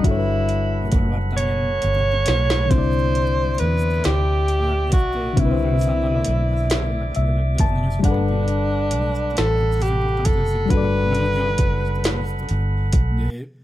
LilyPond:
<<
  \new Staff \with { instrumentName = "Tonewheel organ" } { \time 6/8 \key c \lydian \tempo 4. = 45 <a' fis'' b''>2. | <d'' e'' d'''>2.~ | <d'' e'' d'''>2. | <a' fis'' b''>2.~ |
<a' fis'' b''>2. | }
  \new Staff \with { instrumentName = "Tenor saxophone" } { \time 6/8 \key c \lydian e'4 r8 des''4. | c''4 b'8 g'4 fis'8 | e'2~ e'8 r8 | d'4. a'8 g'8 a'8 |
b'2 r4 | }
  \new Staff \with { instrumentName = "Reed electric piano" } { \time 6/8 \key c \lydian << { r2. | r2. | r2 e''8 a''8 | r2. |
r2. | } \\ { <g d' fis' a' b' des''>2. | <d c' d' e' d''>2. | <d c' d' e' b' c''>2. | <g d' a' b' fis''>2. |
<g d' fis' a' d''>2. | } >> }
  \new Staff \with { instrumentName = "Fingered electric bass" } { \clef bass \time 6/8 \key c \lydian g,,4 fis,,4 g,,8 b,,8 | c,4 e,8 d,4 b,,8 | c,4 b,,4 c,8 fis,,8 | g,,4 b,,8 a,,4 fis,,8 |
g,,4 fis,,4 g,,8 b,,8 | }
  \new DrumStaff \with { instrumentName = "Drums" } \drummode { \time 6/8 <hh bd>8 hh8 <hh bd>8 hh8 hh8 <hh sn>16 sn16 | <hh bd>8 hh8 hh8 <hh sn>8 hh8 <hh bd>8 | <hh bd>8 hh8 hh8 <hh sn>8 hh8 <hh bd>8 | <hh bd>8 hh8 hh8 <hh sn>8 hh8 <hh bd>8 |
<hh bd>8 hh8 <hh bd>8 <hh sn>8 hh8 <hh bd>8 | }
>>